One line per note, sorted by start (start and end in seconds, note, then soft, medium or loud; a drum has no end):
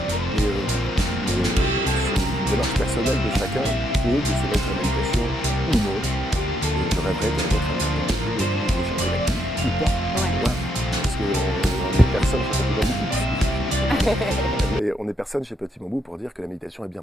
0.00 0.10 D5 medium
0.07 0.27 F1 medium
0.07 0.36 F2 medium
0.07 0.36 C3 medium
0.07 0.35 F3 medium
0.07 0.36 F3 medium
0.07 0.36 A3 loud
0.07 0.36 A3 medium
0.07 0.36 C4 medium
0.07 0.37 C4 medium
0.07 closed hi-hat soft
0.12 0.90 C5 medium
0.36 0.57 A#1 medium
0.36 0.66 A#2 medium
0.36 0.66 F3 medium
0.36 0.66 A#3 medium
0.36 0.67 A#3 loud
0.36 0.67 C4 medium
0.36 kick medium
0.36 closed hi-hat medium
0.67 0.86 A#1 medium
0.67 0.96 A#2 medium
0.67 0.95 F3 medium
0.67 0.96 F3 medium
0.67 0.96 A#3 medium
0.67 0.97 A#3 medium
0.67 0.96 C4 medium
0.67 0.97 C4 medium
0.67 closed hi-hat medium
0.90 1.25 A#4 medium
0.96 1.17 F1 medium
0.96 1.24 A#2 medium
0.96 1.25 F3 medium
0.96 1.26 A#3 medium
0.96 1.25 A#3 medium
0.96 1.26 C4 medium
0.96 kick medium
0.96 snare medium
0.96 closed hi-hat medium
1.25 1.46 G1 medium
1.25 1.54 A#2 medium
1.25 1.54 F3 medium
1.25 1.53 F3 medium
1.25 1.55 A#3 medium
1.25 1.53 A#3 medium
1.25 1.54 C4 loud
1.25 1.55 C4 medium
1.25 closed hi-hat medium
1.43 snare soft
1.53 1.75 C2 medium
1.53 1.84 C3 medium
1.53 1.83 E3 medium
1.53 1.85 G3 medium
1.53 1.84 A#3 medium
1.53 1.84 C4 medium
1.53 1.85 C4 medium
1.53 1.85 E4 loud
1.53 1.85 G4 medium
1.53 kick loud
1.53 crash medium
1.58 1.86 G4 medium
1.83 2.05 C2 medium
1.83 2.14 C3 medium
1.83 2.13 E3 medium
1.83 2.14 G3 medium
1.83 2.14 A#3 medium
1.83 2.15 C4 medium
1.83 2.15 E4 medium
1.83 2.15 G4 medium
1.83 2.15 A4 medium
1.83 closed hi-hat medium
2.13 2.35 C2 medium
2.13 2.44 C3 medium
2.13 2.43 E3 medium
2.13 2.44 G3 medium
2.13 2.44 A#3 medium
2.13 2.44 C4 medium
2.13 2.45 C4 medium
2.13 2.45 E4 medium
2.13 2.45 G4 medium
2.13 2.77 A#4 medium
2.13 kick loud
2.13 closed hi-hat medium
2.13 tambourine medium
2.18 snare loud
2.44 2.64 C2 medium
2.44 2.73 C3 medium
2.44 2.72 E3 medium
2.44 2.73 G3 medium
2.44 2.73 A#3 medium
2.44 2.73 C4 medium
2.44 2.74 E4 medium
2.44 2.74 G4 medium
2.44 closed hi-hat soft
2.62 snare soft
2.73 2.95 C2 medium
2.73 3.02 C3 medium
2.73 3.02 E3 medium
2.73 3.02 G3 medium
2.73 3.04 A#3 medium
2.73 3.03 C4 medium
2.73 3.04 C4 medium
2.73 3.03 E4 medium
2.73 3.05 G4 medium
2.73 3.04 C5 medium
2.73 kick medium
2.73 closed hi-hat medium
3.03 3.24 C2 medium
3.03 3.31 C3 medium
3.03 3.33 E3 medium
3.03 3.32 G3 medium
3.03 3.35 A#3 medium
3.03 3.32 C4 medium
3.03 3.35 C4 medium
3.03 3.33 E4 medium
3.03 3.34 G4 medium
3.03 3.32 E5 medium
3.03 closed hi-hat medium
3.33 3.54 G1 medium
3.33 3.61 C3 medium
3.33 3.62 E3 medium
3.33 3.61 G3 medium
3.33 3.64 A#3 medium
3.33 3.61 C4 medium
3.33 3.64 C4 medium
3.33 3.62 E4 medium
3.33 3.65 G4 medium
3.33 3.63 F5 loud
3.33 kick medium
3.33 snare loud
3.33 closed hi-hat medium
3.33 tambourine medium
3.62 3.83 A#1 medium
3.62 3.90 C3 medium
3.62 3.92 E3 medium
3.62 3.91 G3 medium
3.62 3.94 A#3 medium
3.62 3.91 C4 medium
3.62 3.94 C4 medium
3.62 3.91 E4 medium
3.62 3.94 G4 loud
3.62 4.52 E5 loud
3.62 closed hi-hat soft
3.91 4.13 C2 medium
3.91 4.20 C3 medium
3.91 4.22 E3 medium
3.91 4.21 G3 medium
3.91 4.24 A#3 medium
3.91 4.21 C4 medium
3.91 4.24 C4 medium
3.91 4.21 E4 medium
3.91 4.24 G4 loud
3.91 kick loud
3.91 closed hi-hat medium
4.21 4.42 C2 medium
4.21 4.49 C3 medium
4.21 4.51 E3 medium
4.21 4.50 G3 medium
4.21 4.52 A#3 medium
4.21 4.50 C4 medium
4.21 4.52 C4 medium
4.21 4.51 E4 medium
4.21 closed hi-hat medium
4.26 4.53 G4 medium
4.50 4.79 C3 medium
4.50 4.82 E3 medium
4.50 4.80 G3 medium
4.50 4.83 A#3 medium
4.50 4.80 C4 medium
4.50 4.83 C4 medium
4.50 4.81 E4 medium
4.50 4.84 C5 medium
4.50 tambourine medium
4.54 4.73 C2 medium
4.54 4.83 G4 medium
4.54 kick loud
4.54 snare loud
4.54 closed hi-hat medium
4.80 5.02 C2 medium
4.80 5.09 C3 medium
4.80 5.11 E3 medium
4.80 5.09 G3 medium
4.80 5.12 A#3 medium
4.80 5.10 C4 medium
4.80 5.12 C4 medium
4.80 5.11 E4 medium
4.80 5.97 A#4 medium
4.80 closed hi-hat soft
4.85 5.13 G4 medium
5.10 5.39 C3 medium
5.10 5.40 E3 medium
5.10 5.39 G3 medium
5.10 5.41 A#3 medium
5.10 5.40 C4 medium
5.10 5.42 C4 medium
5.10 5.40 E4 loud
5.10 closed hi-hat medium
5.14 5.33 C2 medium
5.14 5.42 G4 medium
5.14 kick loud
5.40 5.62 C2 medium
5.40 5.69 C3 medium
5.40 5.70 E3 medium
5.40 5.70 G3 medium
5.40 5.71 A#3 medium
5.40 5.71 C4 medium
5.40 5.71 E4 medium
5.40 5.72 G4 medium
5.40 closed hi-hat medium
5.71 5.92 G1 medium
5.71 6.00 C3 medium
5.71 6.00 E3 medium
5.71 6.01 G3 medium
5.71 6.01 A#3 medium
5.71 6.01 C4 medium
5.71 6.02 C4 medium
5.71 6.02 E4 medium
5.71 6.02 G4 loud
5.71 kick medium
5.71 snare medium
5.71 closed hi-hat medium
5.71 tambourine medium
6.01 6.21 C2 medium
6.01 6.29 C3 medium
6.01 6.29 E3 medium
6.01 6.30 G3 medium
6.01 6.30 A#3 medium
6.01 6.30 C4 medium
6.01 6.30 E4 medium
6.01 6.30 G4 medium
6.01 closed hi-hat medium
6.31 6.51 D2 medium
6.31 6.59 D3 medium
6.31 6.60 F3 medium
6.31 6.61 F3 medium
6.31 6.60 A#3 loud
6.31 6.61 A#3 medium
6.31 6.61 D4 medium
6.31 6.62 D4 medium
6.31 6.63 F4 medium
6.31 kick medium
6.31 closed hi-hat medium
6.36 6.63 G4 medium
6.60 6.80 D2 medium
6.60 6.90 D3 medium
6.60 6.92 F3 medium
6.60 6.91 F3 medium
6.60 6.91 A#3 medium
6.60 6.92 D4 medium
6.60 6.93 F4 medium
6.60 6.93 A4 medium
6.60 closed hi-hat medium
6.91 7.10 D2 medium
6.91 7.19 D3 medium
6.91 7.20 F3 medium
6.91 7.21 A#3 medium
6.91 7.20 A#3 medium
6.91 7.21 D4 medium
6.91 7.20 D4 loud
6.91 7.22 F4 medium
6.91 7.47 A#4 medium
6.91 kick loud
6.91 snare loud
6.91 closed hi-hat medium
6.91 tambourine medium
7.20 7.40 D2 medium
7.20 7.49 D3 medium
7.20 7.50 F3 medium
7.20 7.50 A#3 loud
7.20 7.51 A#3 medium
7.20 7.51 D4 medium
7.20 7.52 F4 medium
7.20 closed hi-hat medium
7.37 snare soft
7.50 7.69 D2 medium
7.50 7.79 D3 medium
7.50 7.79 F3 medium
7.50 7.79 A#3 medium
7.50 7.80 A#3 medium
7.50 7.79 D4 medium
7.50 7.81 D4 medium
7.50 7.82 F4 medium
7.50 8.12 C5 medium
7.50 kick medium
7.50 closed hi-hat medium
7.80 7.98 D2 medium
7.80 8.08 D3 medium
7.80 8.09 F3 medium
7.80 8.08 F3 medium
7.80 8.09 A#3 medium
7.80 8.10 D4 loud
7.80 8.09 D4 medium
7.80 8.10 F4 medium
7.80 closed hi-hat medium
8.08 8.28 A1 medium
8.08 8.37 D3 medium
8.08 8.38 F3 medium
8.08 8.37 F3 medium
8.08 8.37 A#3 medium
8.08 8.39 A#3 medium
8.08 8.40 D4 medium
8.08 8.38 D4 medium
8.08 8.40 F4 medium
8.08 8.37 A#4 medium
8.08 kick loud
8.08 snare medium
8.08 closed hi-hat medium
8.08 tambourine medium
8.38 8.58 G2 medium
8.38 8.66 D3 medium
8.38 8.66 F3 medium
8.38 8.67 F3 medium
8.38 8.66 A#3 medium
8.38 8.67 A#3 medium
8.38 8.67 D4 medium
8.38 8.68 F4 medium
8.38 9.00 C5 medium
8.38 closed hi-hat medium
8.67 8.88 F1 medium
8.67 8.95 F2 medium
8.67 8.96 C3 medium
8.67 8.97 F3 medium
8.67 8.96 A3 medium
8.67 8.97 A3 medium
8.67 8.97 C4 loud
8.67 8.98 C4 medium
8.67 8.97 F4 medium
8.67 kick loud
8.67 closed hi-hat medium
8.97 9.17 F1 medium
8.97 9.25 F2 medium
8.97 9.26 C3 medium
8.97 9.26 F3 medium
8.97 9.25 A3 medium
8.97 9.26 A3 medium
8.97 9.26 C4 medium
8.97 9.27 C4 loud
8.97 9.26 F4 medium
8.97 9.28 D5 medium
8.97 closed hi-hat medium
9.26 9.47 F1 medium
9.26 9.54 F2 medium
9.26 9.55 C3 medium
9.26 9.55 F3 medium
9.26 9.54 A3 medium
9.26 9.56 A3 medium
9.26 9.56 C4 medium
9.26 9.57 C4 medium
9.26 9.56 F4 medium
9.26 9.55 E5 medium
9.26 kick loud
9.26 snare loud
9.26 closed hi-hat medium
9.26 tambourine loud
9.55 9.76 F1 medium
9.55 9.83 F2 medium
9.55 9.83 C3 medium
9.55 9.84 F3 medium
9.55 9.85 A3 medium
9.55 9.84 A3 medium
9.55 9.87 C4 medium
9.55 9.86 C4 medium
9.55 9.86 F4 medium
9.55 10.72 F5 medium
9.55 closed hi-hat soft
9.84 10.06 F1 medium
9.84 10.13 F2 medium
9.84 10.13 C3 medium
9.84 10.13 F3 medium
9.84 10.14 A3 medium
9.84 10.16 C4 medium
9.84 10.15 C4 medium
9.84 10.15 F4 medium
9.84 kick medium
9.84 closed hi-hat medium
10.14 10.35 F1 medium
10.14 10.42 F2 medium
10.14 10.43 C3 medium
10.14 10.43 F3 medium
10.14 10.43 A3 medium
10.14 10.45 C4 medium
10.14 10.45 F4 medium
10.14 closed hi-hat medium
10.43 10.64 C2 medium
10.43 10.72 F2 medium
10.43 10.73 C3 medium
10.43 10.73 F3 medium
10.43 10.73 A3 medium
10.43 10.75 C4 medium
10.43 10.75 F4 medium
10.43 kick medium
10.43 snare medium
10.43 closed hi-hat medium
10.43 tambourine medium
10.73 10.94 A#1 medium
10.73 11.02 F2 medium
10.73 11.02 C3 medium
10.73 11.02 F3 medium
10.73 11.02 A3 medium
10.73 11.03 A3 medium
10.73 11.04 C4 medium
10.73 11.03 F4 medium
10.73 closed hi-hat medium
10.92 snare soft
11.03 11.23 C2 medium
11.03 11.32 C3 medium
11.03 11.33 E3 medium
11.03 11.32 G3 medium
11.03 11.34 A#3 medium
11.03 11.33 C4 medium
11.03 11.35 C4 medium
11.03 11.33 E4 loud
11.03 11.35 G4 medium
11.03 11.33 G4 medium
11.03 kick loud
11.03 closed hi-hat medium
11.32 11.52 C2 medium
11.32 11.61 C3 medium
11.32 11.63 E3 medium
11.32 11.62 G3 medium
11.32 11.64 A#3 medium
11.32 11.62 C4 medium
11.32 11.65 C4 medium
11.32 11.62 E4 medium
11.32 11.65 G4 medium
11.32 11.65 A4 medium
11.32 closed hi-hat medium
11.61 11.83 C2 medium
11.61 11.91 C3 medium
11.61 11.92 E3 medium
11.61 11.91 G3 medium
11.61 11.93 A#3 medium
11.61 11.92 C4 medium
11.61 11.94 C4 medium
11.61 11.91 E4 medium
11.61 kick loud
11.61 snare loud
11.61 closed hi-hat medium
11.61 tambourine loud
11.65 11.95 G4 medium
11.65 12.20 A#4 medium
11.91 12.12 C2 medium
11.91 12.19 C3 medium
11.91 12.22 E3 medium
11.91 12.21 G3 medium
11.91 12.23 A#3 medium
11.91 12.21 C4 medium
11.91 12.23 C4 loud
11.91 12.21 E4 medium
11.91 12.24 G4 loud
11.91 closed hi-hat soft
12.21 12.42 C2 medium
12.21 12.49 C3 medium
12.21 12.50 E3 medium
12.21 12.50 G3 medium
12.21 12.52 A#3 medium
12.21 12.50 C4 medium
12.21 12.52 C4 medium
12.21 12.50 E4 medium
12.21 12.77 C5 medium
12.21 kick medium
12.21 closed hi-hat medium
12.25 12.53 G4 medium
12.50 12.71 C2 medium
12.50 12.79 C3 medium
12.50 12.80 E3 medium
12.50 12.80 G3 medium
12.50 12.82 A#3 medium
12.50 12.80 C4 medium
12.50 12.82 C4 medium
12.50 12.81 E4 medium
12.50 12.82 G4 medium
12.50 closed hi-hat medium
12.81 13.01 G1 medium
12.81 13.08 C3 medium
12.81 13.09 E3 medium
12.81 13.09 G3 medium
12.81 13.11 A#3 medium
12.81 13.09 C4 medium
12.81 13.10 C4 medium
12.81 13.10 E4 loud
12.81 13.11 G4 medium
12.81 13.10 F5 loud
12.81 kick medium
12.81 snare medium
12.81 closed hi-hat medium
12.81 tambourine medium
13.10 13.31 A#1 medium
13.10 13.38 C3 medium
13.10 13.39 E3 medium
13.10 13.38 G3 medium
13.10 13.41 A#3 medium
13.10 13.39 C4 medium
13.10 13.41 C4 medium
13.10 13.39 E4 medium
13.10 13.41 G4 medium
13.10 13.71 E5 loud
13.10 closed hi-hat medium
13.39 13.60 C2 medium
13.39 13.67 C3 medium
13.39 13.69 E3 medium
13.39 13.68 G3 medium
13.39 13.71 A#3 medium
13.39 13.68 C4 medium
13.39 13.70 C4 medium
13.39 13.68 E4 loud
13.39 13.71 G4 medium
13.39 kick loud
13.39 closed hi-hat medium
13.68 13.90 C2 medium
13.68 13.97 C3 medium
13.68 13.98 E3 medium
13.68 13.98 G3 medium
13.68 14.00 A#3 medium
13.68 13.98 C4 medium
13.68 14.00 C4 medium
13.68 13.98 E4 medium
13.68 14.00 G4 medium
13.68 14.01 D5 medium
13.68 closed hi-hat medium
13.98 14.19 C2 medium
13.98 14.27 C3 medium
13.98 14.29 E3 medium
13.98 14.27 G3 medium
13.98 14.31 A#3 medium
13.98 14.28 C4 medium
13.98 14.31 C4 medium
13.98 14.28 E4 medium
13.98 14.31 G4 medium
13.98 14.29 C5 medium
13.98 kick loud
13.98 snare loud
13.98 closed hi-hat medium
13.98 tambourine medium
14.28 14.48 C2 medium
14.28 14.57 C3 medium
14.28 14.57 E3 medium
14.28 14.57 G3 medium
14.28 14.58 A#3 medium
14.28 14.58 C4 medium
14.28 14.58 E4 medium
14.28 14.59 G4 loud
14.28 14.79 A#4 medium
14.28 closed hi-hat soft
14.58 14.78 C2 medium
14.58 14.79 C3 medium
14.58 14.79 E3 medium
14.58 14.79 G3 medium
14.58 14.79 A#3 medium
14.58 14.79 C4 medium
14.58 14.79 E4 medium
14.58 14.79 G4 medium
14.58 kick medium
14.58 closed hi-hat medium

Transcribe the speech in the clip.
Mais, euh, mais euh, c'est une démarche personnelle de chacun que de se mettre à la méditation ou non. Et je rêverais d'un jour de faire une campagne de pub qui dit télécharger l'appli ou pas. Ouais. Voilà. Parce qu'on on est personne chez Petit Bambou. Oups, j'ai touché le micro. pardon. on, est, on est personne chez Petit Bambou pour dire que la méditation est bien